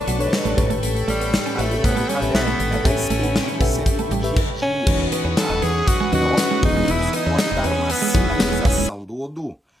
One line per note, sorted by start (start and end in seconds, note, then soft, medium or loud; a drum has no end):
0.00 0.60 B2 medium
0.00 0.60 D3 medium
0.00 0.18 D4 medium
0.00 0.54 D4 loud
0.00 0.19 A4 medium
0.00 0.20 B4 medium
0.00 0.54 B4 medium
0.00 0.20 C#5 medium
0.00 0.11 D5 medium
0.00 0.54 A5 medium
0.00 4.32 C#6 medium
0.07 0.26 B1 medium
0.07 0.18 F#3 medium
0.07 closed hi-hat medium
0.18 0.57 D4 medium
0.18 0.56 A4 medium
0.18 0.56 B4 medium
0.18 0.57 C#5 loud
0.18 closed hi-hat medium
0.33 snare loud
0.45 0.55 A1 medium
0.45 0.55 A3 medium
0.45 closed hi-hat soft
0.57 0.68 A1 medium
0.57 1.29 A2 medium
0.57 1.44 G4 medium
0.57 1.44 A4 medium
0.57 4.33 A4 medium
0.57 1.44 B4 medium
0.57 1.44 C#5 loud
0.57 4.33 G5 medium
0.57 4.33 B5 medium
0.57 muted clean electric guitar stroke soft
0.57 kick loud
0.57 closed hi-hat medium
0.70 0.80 G#1 medium
0.70 0.80 A3 medium
0.70 closed hi-hat medium
0.83 1.02 A1 loud
0.83 closed hi-hat medium
0.95 muted clean electric guitar stroke soft
0.95 closed hi-hat soft
1.08 1.36 A1 medium
1.08 1.56 G3 medium
1.08 1.18 A3 medium
1.08 closed hi-hat medium
1.20 1.31 B3 medium
1.20 closed hi-hat medium
1.33 muted clean electric guitar stroke soft
1.33 snare loud
1.46 1.56 C#4 medium
1.46 closed hi-hat soft
1.57 1.77 A1 medium
1.57 1.86 A3 medium
1.57 1.69 B3 medium
1.57 2.12 G4 medium
1.57 2.12 A4 medium
1.57 2.13 B4 medium
1.57 2.13 C#5 medium
1.57 closed hi-hat medium
1.71 closed hi-hat soft
1.84 2.03 A2 loud
1.84 2.11 B3 medium
1.84 muted clean electric guitar stroke soft
1.84 kick medium
1.84 closed hi-hat medium
1.97 2.07 A3 medium
1.97 closed hi-hat soft
2.09 2.19 G3 medium
2.09 2.35 C#4 medium
2.09 closed hi-hat medium
2.21 2.31 A1 medium
2.21 2.76 G4 medium
2.21 2.76 A4 medium
2.21 2.76 B4 medium
2.21 2.76 E5 medium
2.21 closed hi-hat medium
2.34 2.53 B1 medium
2.34 2.88 B3 loud
2.34 snare loud
2.47 2.57 A3 medium
2.47 closed hi-hat soft
2.59 2.78 G#1 medium
2.59 3.32 A2 medium
2.59 muted clean electric guitar stroke soft
2.59 closed hi-hat medium
2.72 2.82 A3 medium
2.72 closed hi-hat medium
2.84 3.04 A1 loud
2.84 3.86 C#4 medium
2.84 3.49 G4 medium
2.84 3.50 A4 medium
2.84 3.50 B4 medium
2.84 3.50 E5 medium
2.84 kick loud
2.84 closed hi-hat medium
2.98 muted clean electric guitar stroke soft
2.98 closed hi-hat soft
3.10 3.38 A1 medium
3.10 3.20 A3 medium
3.10 closed hi-hat medium
3.23 3.33 B3 medium
3.23 closed hi-hat medium
3.35 muted clean electric guitar stroke soft
3.35 snare loud
3.48 3.58 C#4 medium
3.48 closed hi-hat soft
3.60 3.80 B1 medium
3.60 3.71 B3 medium
3.60 4.14 G4 medium
3.60 4.14 A4 medium
3.60 4.15 B4 medium
3.60 4.15 E5 medium
3.60 kick medium
3.60 closed hi-hat medium
3.73 closed hi-hat soft
3.86 muted clean electric guitar stroke soft
3.86 kick medium
3.86 closed hi-hat medium
3.99 4.09 A3 medium
3.99 closed hi-hat soft
4.11 4.30 A1 medium
4.11 4.21 G3 medium
4.11 closed hi-hat medium
4.23 4.36 G4 medium
4.23 4.36 A4 medium
4.23 4.36 B4 medium
4.23 4.36 E5 loud
4.23 closed hi-hat soft
4.36 kick loud
4.36 crash medium
4.62 5.09 C#4 loud
4.86 5.06 E1 loud
4.86 5.59 E3 medium
4.86 5.73 C#4 medium
4.86 5.73 D#4 medium
4.86 5.73 F#4 medium
4.86 8.89 B4 medium
4.86 5.73 B4 medium
4.86 5.74 C#5 medium
4.86 6.62 F#5 medium
4.86 6.61 C#6 medium
4.86 8.86 D#6 medium
4.86 kick loud
4.86 crash loud
5.00 muted clean electric guitar stroke soft
5.12 5.22 B3 medium
5.12 closed hi-hat medium
5.24 5.34 E2 medium
5.24 5.35 C#4 medium
5.37 5.65 A4 loud
5.37 muted clean electric guitar stroke medium
5.37 snare loud
5.37 closed hi-hat medium
5.37 tambourine medium
5.49 5.59 E1 loud
5.49 5.60 D#4 medium
5.62 5.81 E2 loud
5.62 5.72 B3 medium
5.62 5.90 G#4 loud
5.62 closed hi-hat medium
5.87 6.13 F#4 loud
5.87 muted clean electric guitar stroke soft
5.87 kick medium
5.87 closed hi-hat medium
6.00 6.10 G#3 medium
6.12 6.31 D#2 medium
6.12 6.23 F#3 medium
6.12 6.34 C#4 medium
6.12 6.34 D#4 medium
6.12 6.34 F#4 medium
6.12 6.61 F#4 loud
6.12 6.34 B4 medium
6.12 6.35 D#5 medium
6.12 closed hi-hat medium
6.37 6.63 C#4 medium
6.37 6.61 D#4 medium
6.37 6.63 F#4 medium
6.37 6.62 B4 medium
6.37 6.63 C#5 medium
6.37 snare loud
6.37 closed hi-hat loud
6.37 tambourine medium
6.51 6.61 G#3 medium
6.62 6.82 E1 loud
6.62 7.35 E3 medium
6.62 7.49 B3 medium
6.62 7.49 D#4 medium
6.62 6.92 D#4 loud
6.62 7.49 E4 medium
6.62 7.49 G#4 medium
6.62 7.50 B4 medium
6.62 8.88 G#5 medium
6.62 8.89 E6 medium
6.62 muted clean electric guitar stroke soft
6.62 kick loud
6.62 open hi-hat medium
6.76 6.86 G#3 medium
6.88 7.07 E1 loud
6.88 7.15 E4 loud
6.88 closed hi-hat medium
7.01 muted clean electric guitar stroke soft
7.13 7.24 B3 medium
7.13 7.38 D#4 medium
7.13 closed hi-hat medium
7.26 7.36 E2 loud
7.26 7.36 C#4 medium
7.38 7.67 D#4 medium
7.38 muted clean electric guitar stroke soft
7.38 snare loud
7.38 closed hi-hat medium
7.38 tambourine medium
7.51 7.61 E1 loud
7.51 7.61 D#4 medium
7.64 7.93 E2 loud
7.64 7.74 B3 medium
7.64 7.93 C#4 medium
7.64 closed hi-hat medium
7.89 8.68 B3 medium
7.89 muted clean electric guitar stroke soft
7.89 closed hi-hat medium
8.02 8.12 G#3 medium
8.13 8.34 E1 medium
8.13 8.24 F#3 medium
8.13 8.36 B3 medium
8.13 8.36 D#4 medium
8.13 8.36 E4 medium
8.13 8.36 G#4 medium
8.13 8.36 C#5 medium
8.13 kick loud
8.13 closed hi-hat medium
8.39 8.59 E1 loud
8.39 8.82 B3 medium
8.39 8.82 D#4 medium
8.39 8.83 E4 medium
8.39 8.83 G#4 medium
8.39 8.83 C#5 medium
8.39 snare loud
8.39 closed hi-hat loud
8.39 tambourine medium
8.52 8.62 G#3 medium
8.65 8.84 D#1 loud
8.65 8.89 C#4 medium
8.65 muted clean electric guitar stroke soft
8.65 kick loud
8.65 open hi-hat medium
8.78 8.88 G#3 medium